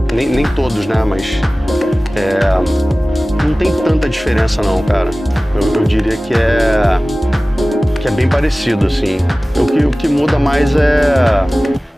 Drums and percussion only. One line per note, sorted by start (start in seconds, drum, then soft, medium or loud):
0.09 finger snap medium
0.21 open hi-hat loud
0.34 closed hi-hat medium
0.45 kick loud
0.45 clap loud
0.45 closed hi-hat medium
0.70 open hi-hat loud
0.83 closed hi-hat medium
0.94 kick loud
0.94 closed hi-hat soft
1.19 open hi-hat loud
1.32 closed hi-hat medium
1.43 kick loud
1.43 clap loud
1.43 closed hi-hat soft
1.68 open hi-hat loud
1.81 finger snap medium
1.81 closed hi-hat medium
1.93 kick loud
1.93 closed hi-hat soft
2.06 finger snap medium
2.17 open hi-hat loud
2.31 closed hi-hat medium
2.42 finger snap medium
2.42 kick loud
2.42 clap loud
2.42 closed hi-hat soft
2.66 open hi-hat loud
2.80 closed hi-hat medium
2.91 kick loud
2.91 closed hi-hat soft
3.15 open hi-hat loud
3.29 closed hi-hat medium
3.40 kick loud
3.40 clap loud
3.40 closed hi-hat soft
3.65 open hi-hat loud
3.78 closed hi-hat medium
3.89 kick loud
3.89 closed hi-hat soft
4.03 finger snap medium
4.14 open hi-hat loud
4.27 closed hi-hat medium
4.38 kick loud
4.38 clap loud
4.38 closed hi-hat soft
4.63 open hi-hat loud
4.76 closed hi-hat medium
4.88 kick loud
4.88 closed hi-hat soft
5.12 open hi-hat loud
5.26 closed hi-hat medium
5.37 kick loud
5.37 clap loud
5.37 closed hi-hat soft
5.61 open hi-hat loud
5.75 finger snap medium
5.75 closed hi-hat medium
5.86 kick loud
5.86 closed hi-hat soft
5.99 finger snap medium
6.11 open hi-hat loud
6.24 closed hi-hat medium
6.35 finger snap medium
6.35 kick loud
6.35 clap loud
6.35 closed hi-hat soft
6.60 open hi-hat loud
6.73 closed hi-hat medium
6.84 kick loud
6.84 closed hi-hat medium
7.09 open hi-hat loud
7.22 closed hi-hat medium
7.34 kick loud
7.34 clap loud
7.34 closed hi-hat medium
7.58 open hi-hat loud
7.71 closed hi-hat medium
7.83 kick loud
7.83 closed hi-hat soft
7.96 finger snap medium
8.07 open hi-hat loud
8.21 closed hi-hat medium
8.32 kick loud
8.32 clap loud
8.32 closed hi-hat medium
8.56 open hi-hat loud
8.70 closed hi-hat medium
8.81 kick loud
8.81 closed hi-hat medium
9.06 open hi-hat loud
9.19 closed hi-hat medium
9.30 kick loud
9.30 clap loud
9.30 closed hi-hat medium
9.55 open hi-hat loud
9.68 finger snap medium
9.68 closed hi-hat medium
9.79 kick loud
9.79 closed hi-hat medium
9.93 finger snap medium
10.04 open hi-hat loud
10.18 closed hi-hat medium
10.29 finger snap medium
10.29 kick loud
10.29 clap loud
10.29 closed hi-hat medium
10.53 open hi-hat loud
10.67 closed hi-hat medium
10.78 kick loud
10.78 closed hi-hat medium
11.02 open hi-hat medium
11.16 closed hi-hat medium
11.27 kick loud
11.27 clap loud
11.27 closed hi-hat medium
11.52 open hi-hat loud
11.65 finger snap medium
11.65 closed hi-hat medium
11.76 kick loud
11.76 closed hi-hat medium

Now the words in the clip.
Nem, nem todos, né? Mas é, não tem tanta diferença não, cara. Eu, eu diria que é que é bem parecido, assim. O que, o que muda mais é